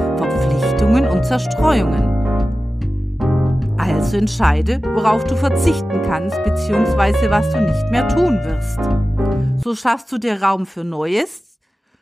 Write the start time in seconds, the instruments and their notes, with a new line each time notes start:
Already playing: upright bass D#2, grand piano G3 A#3 C#4 F4 G4 D#5
0.23 grand piano C5
0.35 upright bass C2
0.62 grand piano G3 A#3 C#4 F4 C#5
0.77 upright bass C#2
1.04 grand piano D#5
1.17 upright bass B1
1.45 grand piano D5 F5
1.58 upright bass A#1, grand piano A3 C#4 D#4 F#4
1.85 grand piano G#3 C4 D4 F4
1.98 upright bass G#1
2.25 grand piano G#3 C4 D4 F4
2.40 upright bass A#1
2.81 upright bass G1
3.20 upright bass F1, grand piano G#3 C4 D#4 G4
3.62 upright bass G#1
3.88 grand piano G#3 C4 D4 F4
4.03 upright bass A#1
4.43 upright bass D2
4.83 upright bass D#2, grand piano G4 A#4
5.10 grand piano C5
5.25 upright bass F2
5.50 grand piano G3 A#3 C#4 F4 C#5
5.65 upright bass G2, grand piano G4 A#4
5.90 grand piano G3 A#3 C#4 C#5
5.94 grand piano F4
6.06 upright bass F2
6.32 grand piano F#4 D#5
6.46 upright bass D#2
6.73 grand piano F#3 A#3 C#4 F4 C5
6.88 upright bass C#2
7.14 grand piano C#5
7.29 upright bass D#2
7.54 grand piano D#5
7.68 upright bass G#1
7.95 grand piano G#3 C4 D4 G#4 D5 F5
8.09 upright bass A#1
8.49 upright bass A1
8.77 grand piano G#3 C4 D4 F4
8.90 upright bass G#1
9.17 grand piano G#3 C4 D4 G4
9.32 upright bass C2